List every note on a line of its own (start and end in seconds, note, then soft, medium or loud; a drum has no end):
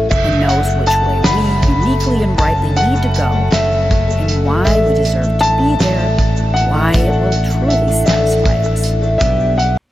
0.00 0.11 G2 soft
0.09 1.21 F#1 medium
0.09 0.48 F#2 medium
0.09 0.48 C#3 medium
0.09 0.46 F#3 medium
0.09 0.46 A3 medium
0.09 0.47 C#4 medium
0.09 0.47 A4 medium
0.09 0.46 E5 medium
0.09 kick loud
0.09 crash medium
0.09 shaker medium
0.32 shaker soft
0.47 0.67 F#3 soft
0.47 0.66 A3 soft
0.47 0.66 C#4 medium
0.47 0.65 A4 medium
0.47 0.88 F#5 medium
0.47 closed hi-hat medium
0.66 1.04 F#3 soft
0.66 1.04 A3 soft
0.66 1.03 C#4 medium
0.66 1.02 A4 soft
0.66 shaker medium
0.86 1.22 A5 loud
0.86 closed hi-hat medium
1.03 1.22 F#3 soft
1.03 1.22 A3 soft
1.03 1.23 C#4 soft
1.03 1.23 A4 medium
1.22 2.35 F#1 medium
1.22 1.61 F#2 medium
1.22 1.62 C#3 medium
1.22 1.60 F#3 medium
1.22 1.60 A3 medium
1.22 1.61 C#4 medium
1.22 1.62 A4 medium
1.22 2.34 B5 medium
1.22 snare loud
1.22 closed hi-hat medium
1.22 shaker loud
1.45 shaker soft
1.61 1.81 F#3 soft
1.61 1.80 A3 medium
1.61 1.80 C#4 medium
1.61 1.79 A4 medium
1.61 kick medium
1.61 closed hi-hat medium
1.80 2.20 F#3 soft
1.80 2.19 A3 soft
1.80 2.19 C#4 soft
1.80 2.17 A4 soft
1.80 shaker medium
2.00 closed hi-hat medium
2.19 2.37 F#3 soft
2.19 2.37 A3 soft
2.19 2.37 C#4 soft
2.19 2.38 A4 soft
2.38 3.49 F#1 loud
2.38 2.76 F#2 medium
2.38 2.76 C#3 medium
2.38 2.74 F#3 medium
2.38 2.75 A3 medium
2.38 2.75 C#4 medium
2.38 2.76 A4 medium
2.38 2.77 A5 loud
2.38 kick medium
2.38 closed hi-hat medium
2.38 shaker medium
2.57 shaker soft
2.75 2.94 F#3 soft
2.75 2.93 A3 medium
2.75 2.93 C#4 soft
2.75 2.92 A4 medium
2.75 3.55 F#5 loud
2.75 closed hi-hat medium
2.93 3.33 F#3 soft
2.93 3.32 A3 soft
2.93 3.32 C#4 medium
2.93 3.31 A4 medium
2.93 shaker medium
3.14 closed hi-hat medium
3.32 3.49 F#3 soft
3.32 3.50 A3 soft
3.32 3.50 C#4 soft
3.32 3.50 A4 medium
3.50 4.62 F#1 medium
3.50 3.89 F#2 medium
3.50 3.89 C#3 medium
3.50 3.88 F#3 medium
3.50 3.88 A3 medium
3.50 3.89 C#4 medium
3.50 3.90 A4 medium
3.50 4.34 E5 loud
3.50 snare loud
3.50 closed hi-hat medium
3.50 shaker loud
3.72 shaker soft
3.89 4.08 F#3 medium
3.89 4.07 A3 medium
3.89 4.07 C#4 medium
3.89 4.06 A4 medium
3.89 kick medium
3.89 closed hi-hat medium
4.08 4.46 F#3 soft
4.08 4.45 A3 soft
4.08 4.45 C#4 soft
4.08 4.44 A4 soft
4.08 shaker medium
4.28 closed hi-hat medium
4.45 4.65 F#3 soft
4.45 4.64 A3 soft
4.45 4.65 C#4 soft
4.45 4.64 A4 soft
4.64 5.76 A1 loud
4.64 5.03 A2 medium
4.64 5.03 D3 medium
4.64 5.01 E3 medium
4.64 5.02 A3 medium
4.64 5.02 D4 medium
4.64 5.03 A4 medium
4.64 5.44 E5 medium
4.64 kick medium
4.64 closed hi-hat medium
4.64 shaker medium
4.86 shaker soft
5.02 5.22 E3 soft
5.02 5.22 A3 medium
5.02 5.21 D4 medium
5.02 5.20 A4 medium
5.02 closed hi-hat medium
5.21 5.60 E3 soft
5.21 5.60 A3 soft
5.21 5.59 D4 soft
5.21 5.58 A4 soft
5.21 shaker medium
5.41 6.58 A5 loud
5.41 closed hi-hat medium
5.59 5.78 E3 soft
5.59 5.78 A3 soft
5.59 5.79 D4 medium
5.59 5.79 A4 medium
5.79 6.90 A1 medium
5.79 6.17 A2 medium
5.79 6.17 D3 medium
5.79 6.15 E3 medium
5.79 6.16 A3 medium
5.79 6.16 D4 medium
5.79 6.17 A4 medium
5.79 snare loud
5.79 closed hi-hat medium
5.79 shaker medium
5.99 shaker soft
6.16 6.36 E3 medium
6.16 6.35 A3 soft
6.16 6.34 D4 medium
6.16 6.34 A4 medium
6.16 kick medium
6.16 closed hi-hat medium
6.35 6.75 E3 soft
6.35 6.74 A3 soft
6.35 6.73 D4 soft
6.35 6.73 A4 soft
6.35 shaker medium
6.54 7.72 F#5 loud
6.54 closed hi-hat medium
6.74 6.92 E3 soft
6.74 6.93 A3 soft
6.74 6.93 D4 soft
6.74 6.93 A4 soft
6.93 8.04 A1 medium
6.93 7.31 A2 medium
6.93 7.31 D3 medium
6.93 7.29 E3 medium
6.93 7.30 A3 medium
6.93 7.31 D4 medium
6.93 7.32 A4 medium
6.93 kick medium
6.93 closed hi-hat medium
6.93 shaker medium
7.13 shaker soft
7.31 7.50 E3 soft
7.31 7.50 A3 soft
7.31 7.50 D4 medium
7.31 7.49 A4 soft
7.31 closed hi-hat medium
7.50 7.88 E3 soft
7.50 7.87 A3 soft
7.50 7.87 D4 soft
7.50 7.87 A4 soft
7.50 shaker medium
7.68 8.04 E5 medium
7.68 closed hi-hat medium
7.87 8.05 E3 soft
7.87 8.06 A3 soft
7.87 8.06 D4 soft
7.87 8.06 A4 soft
7.87 shaker soft
8.06 9.17 A1 medium
8.06 8.45 A2 medium
8.06 8.45 D3 medium
8.06 8.43 E3 medium
8.06 8.44 A3 medium
8.06 8.45 D4 medium
8.06 8.45 A4 medium
8.06 8.88 E5 medium
8.06 snare loud
8.06 closed hi-hat medium
8.06 shaker medium
8.44 8.64 E3 medium
8.44 8.63 A3 soft
8.44 8.62 D4 medium
8.44 8.62 A4 medium
8.44 kick medium
8.44 closed hi-hat soft
8.44 shaker soft
8.63 9.02 E3 soft
8.63 9.01 A3 soft
8.63 9.01 D4 soft
8.63 9.00 A4 soft
8.63 shaker medium
8.83 closed hi-hat soft
8.83 shaker soft
9.01 9.19 E3 soft
9.01 9.19 A3 soft
9.01 9.19 D4 soft
9.01 9.20 A4 soft
9.01 shaker soft
9.18 9.78 B1 medium
9.18 9.58 B2 medium
9.18 9.55 G3 medium
9.18 9.56 B3 medium
9.18 9.56 D4 medium
9.18 9.57 G4 medium
9.18 9.58 E5 medium
9.18 kick medium
9.18 closed hi-hat medium
9.18 shaker medium
9.40 shaker soft
9.56 9.76 G3 soft
9.56 9.75 B3 soft
9.56 9.75 D4 medium
9.56 9.73 G4 medium
9.56 9.78 F#5 medium
9.56 closed hi-hat medium
9.74 9.78 G4 soft